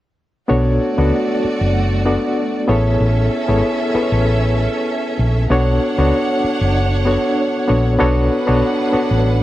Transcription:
0.48 fingered electric bass B1, string section A3 F#4 D5, reed electric piano B3 D4 F#4 A4 C#5
0.98 fingered electric bass C#2, reed electric piano B3 D4 F#4 A4 D5
1.44 muted fingered electric bass stroke
1.61 fingered electric bass F#1
2.05 reed electric piano B3 D4 F#4 A4 D5
2.68 fingered electric bass A1, reed electric piano B3 E4 G#4 A4 C#5, string section C#4 A4 E5
3.00 fingered electric bass A1
3.48 fingered electric bass G#1, reed electric piano B3 E4 G#4 A4 C#5
3.94 reed electric piano B3 E4 G#4 A4 B4, muted fingered electric bass stroke
4.02 reed electric piano C#5
4.12 fingered electric bass A1
5.19 fingered electric bass A#1
5.50 fingered electric bass B1, reed electric piano B3 D4 F#4 A4 C#5, string section D4 C#5 F#5
5.98 fingered electric bass C#2, reed electric piano B3 D4 F#4 A4 C#5
6.44 muted fingered electric bass stroke
6.61 fingered electric bass F#1
7.06 reed electric piano B3 D4 F#4 A4 C#5
7.68 fingered electric bass A#1, reed electric piano B3 D4 F#4 A4 C#5
7.99 fingered electric bass B1, reed electric piano B3 D4 F#4 A4 C#5, string section D4 B4 F#5
8.47 fingered electric bass B1, reed electric piano B3 D4 F#4 A4 C#5
8.92 reed electric piano B3 D4 F#4 A4 C#5, muted fingered electric bass stroke
9.11 fingered electric bass A1

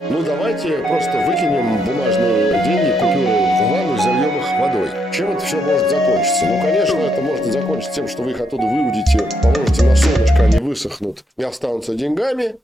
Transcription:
Already playing: analog synth pad F3 C#4 D#4 G#4, soft synth lead C#5
0.12 closed hi-hat
0.24 closed hi-hat
0.36 closed hi-hat
0.48 closed hi-hat
0.60 closed hi-hat
0.62 closed hi-hat
0.65 closed hi-hat
0.84 soft synth lead F#5, closed hi-hat
0.96 closed hi-hat
1.08 closed hi-hat
1.32 analog synth pad F#3 B4, soft synth lead F5, closed hi-hat
1.45 closed hi-hat
1.57 closed hi-hat
1.69 closed hi-hat
1.81 closed hi-hat
1.93 closed hi-hat
2.05 soft synth lead C#5, closed hi-hat
2.17 closed hi-hat
2.29 soft synth lead C#5, closed hi-hat
2.41 closed hi-hat
2.53 soft synth lead F5
2.65 closed hi-hat
2.77 soft synth lead D#5, closed hi-hat
2.90 closed hi-hat
3.02 soft synth lead F5, closed hi-hat, high tom
3.14 closed hi-hat
3.26 soft synth lead F#5, closed hi-hat
3.38 closed hi-hat
3.50 closed hi-hat
3.62 closed hi-hat
3.74 closed hi-hat
3.87 closed hi-hat
3.99 soft synth lead G#5, closed hi-hat
4.11 closed hi-hat
4.23 soft synth lead F#5, closed hi-hat
4.35 closed hi-hat
4.47 closed hi-hat
4.59 closed hi-hat
4.62 closed hi-hat
4.65 closed hi-hat
4.68 closed hi-hat
4.71 closed hi-hat
4.83 closed hi-hat
4.96 closed hi-hat
4.98 closed hi-hat
5.00 closed hi-hat
5.03 closed hi-hat
5.05 closed hi-hat
5.08 closed hi-hat
5.20 analog synth pad C#5, closed hi-hat
5.32 closed hi-hat
5.44 closed hi-hat
5.56 closed hi-hat
5.59 closed hi-hat
5.62 closed hi-hat
5.65 closed hi-hat
5.68 soft synth lead C#5, closed hi-hat
5.71 closed hi-hat
5.74 closed hi-hat
5.77 closed hi-hat
5.80 closed hi-hat
5.92 soft synth lead D#5, closed hi-hat
6.04 closed hi-hat
6.16 soft synth lead F5, closed hi-hat
6.41 closed hi-hat
6.44 closed hi-hat
6.47 closed hi-hat
6.50 closed hi-hat
6.53 closed hi-hat
6.56 closed hi-hat
6.59 closed hi-hat
6.62 closed hi-hat
6.65 soft synth lead D#5, closed hi-hat
6.77 closed hi-hat
6.89 high tom
7.01 closed hi-hat
7.13 soft synth lead C#5, closed hi-hat
7.25 closed hi-hat
7.37 closed hi-hat
7.49 closed hi-hat
7.62 closed hi-hat
7.74 closed hi-hat
7.86 closed hi-hat
7.98 closed hi-hat
8.58 soft synth lead F#5
9.06 sub bass C#2, analog synth pad D#3 F3 G#3 C#4, soft synth lead F5, closed hi-hat
9.19 cross-stick, closed hi-hat
9.31 closed hi-hat
9.43 sub bass C#2, closed hi-hat
9.55 cross-stick, closed hi-hat
9.67 kick, closed hi-hat
9.79 sub bass C#2, soft synth lead C#5, cross-stick, closed hi-hat
9.97 closed hi-hat
10.03 soft synth lead C#5, snare, closed hi-hat
10.15 sub bass C#2, kick, cross-stick, closed hi-hat
10.27 soft synth lead F5, closed hi-hat
10.39 sub bass B1, cross-stick
10.52 soft synth lead D#5, closed hi-hat

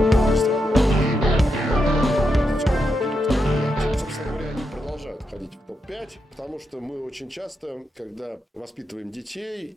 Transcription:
Already playing: harmonium D4 F4 A4, analog synth lead A4
0.12 analog synth bass D1, kick, open hi-hat
0.27 muted distorted electric guitar stroke
0.75 analog synth bass G1, muted distorted electric guitar stroke, snare, open hi-hat
0.90 distorted electric guitar D2 A2 D3
1.22 analog synth bass D1, distorted electric guitar D2 A2 D3
1.37 muted distorted electric guitar stroke, kick, open hi-hat
1.53 distorted electric guitar D2 A2 D3
1.71 analog synth bass D1
1.75 analog synth lead D5
1.85 distorted electric guitar D2 A2 D3
2.03 snare, open hi-hat
2.17 analog synth bass D1, muted distorted electric guitar stroke
2.35 kick
2.66 analog synth bass D1, analog synth lead C5, kick, open hi-hat
2.80 muted distorted electric guitar stroke
3.00 analog synth lead A4
3.28 analog synth bass G1, analog synth lead A4, muted distorted electric guitar stroke, snare, open hi-hat
3.45 distorted electric guitar D2 A2 D3
3.76 analog synth bass D1, distorted electric guitar D2 A2 D3
3.92 muted distorted electric guitar stroke, kick, open hi-hat
4.07 distorted electric guitar D2 A2 D3
4.25 analog synth bass D1
4.40 distorted electric guitar D2 A2 D3
4.57 snare, open hi-hat
4.72 analog synth bass D1, muted distorted electric guitar stroke
4.89 kick
5.20 analog synth bass D1, kick
5.35 muted distorted electric guitar stroke, kick
5.52 high tom
5.68 high tom
5.83 analog synth bass G1, analog synth lead G5, muted distorted electric guitar stroke, kick
5.99 distorted electric guitar D2 A2 D3, analog synth lead A5, snare
6.16 kick
6.30 analog synth bass D1, distorted electric guitar D2 A2 D3, snare
6.47 muted distorted electric guitar stroke, kick, snare
6.62 distorted electric guitar D2 A2 D3, kick
6.79 analog synth bass D1, mid tom
6.94 distorted electric guitar D2 A2 D3, mid tom
7.10 analog synth bass G1, floor tom
7.25 analog synth bass F1, muted distorted electric guitar stroke, snare
7.42 analog synth bass E1, analog synth lead A5, snare
7.57 analog synth bass D1, floor tom

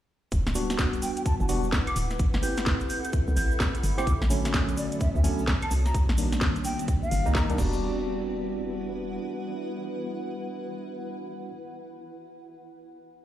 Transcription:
0.32 fm bass E1, ambient pad E4, kick, closed hi-hat, shaker
0.46 fm bass D1, ambient pad F#5, snare, shaker
0.51 tine electric piano G3 B3 D4 F#4, ambient pad B4, open hi-hat, shaker
0.70 snare, closed hi-hat, shaker
0.79 kick, snare, shaker
0.93 closed hi-hat, shaker
1.02 flute G5, open hi-hat, shaker
1.17 flute G5, closed hi-hat, shaker
1.26 flute A5, kick, closed hi-hat, shaker
1.40 fm bass G1, flute A5, shaker
1.49 fm bass E1, tine electric piano G3 B3 D4 F#4, open hi-hat, shaker
1.64 shaker
1.73 kick, snare, shaker
1.87 flute D6, closed hi-hat, claves, shaker
1.96 fm bass D1, open hi-hat, shaker
2.10 snare, closed hi-hat, shaker
2.19 fm bass A1, ambient pad A4, kick, closed hi-hat, shaker
2.33 fm bass G1, ambient pad E5, snare, shaker
2.43 tine electric piano C4 E4 G4 B4, flute G6, open hi-hat, shaker
2.57 snare, closed hi-hat, shaker
2.63 ambient pad B5, kick, snare, shaker
2.80 closed hi-hat, shaker
2.90 flute G6, open hi-hat, shaker
3.04 flute G6, closed hi-hat, shaker
3.13 kick, closed hi-hat, shaker
3.28 fm bass C2, shaker
3.36 fm bass A1, flute G6, open hi-hat, shaker
3.51 shaker
3.60 kick, snare, shaker
3.75 closed hi-hat, shaker
3.83 fm bass G1, open hi-hat, shaker
3.98 tine electric piano C4 E4 G4 C5, flute D6, snare, closed hi-hat, claves, shaker
4.07 fm bass B1, ambient pad B3, kick, closed hi-hat, shaker
4.16 ambient pad F#4
4.21 fm bass A1, snare, shaker
4.30 tine electric piano D3 F#3 A3 C#4, ambient pad C#5, open hi-hat, shaker
4.45 snare, closed hi-hat, shaker
4.54 kick, snare, shaker
4.68 closed hi-hat, shaker
4.77 flute D5, open hi-hat, shaker
4.92 flute D5, closed hi-hat, shaker
5.00 flute E5, kick, closed hi-hat, shaker
5.15 fm bass D2, flute E5, shaker
5.24 fm bass B1, tine electric piano D3 F#3 A3 C#4, open hi-hat, shaker
5.39 shaker
5.48 kick, snare, shaker
5.62 flute A5, closed hi-hat, claves, shaker
5.71 fm bass C2, ambient pad C4, open hi-hat, shaker
5.86 ambient pad G4, flute A#5, snare, closed hi-hat, shaker
5.94 fm bass C2, kick, closed hi-hat, shaker
6.02 ambient pad D5
6.09 fm bass A#1, snare, shaker
6.18 tine electric piano D#3 G3 A#3 D4, open hi-hat, shaker
6.32 snare, closed hi-hat, shaker
6.41 kick, snare, shaker
6.56 closed hi-hat, shaker
6.64 flute G5, open hi-hat, shaker
6.79 closed hi-hat, shaker
6.88 kick, closed hi-hat, shaker
7.03 flute F5, shaker
7.11 fm bass G1, open hi-hat, shaker
7.26 fm bass C2, tine electric piano D#3 G3 A#3 D#4, shaker
7.35 flute A#5, kick, snare, shaker
7.50 fm bass C2, tine electric piano D#3 G3 A#3 D4, flute A#5, closed hi-hat, shaker
7.58 fm bass E1, tine electric piano G3 B3 D4 F#4, ambient pad E4, kick, crash, shaker
7.67 ambient pad B4
7.73 shaker
7.98 ambient pad F#5

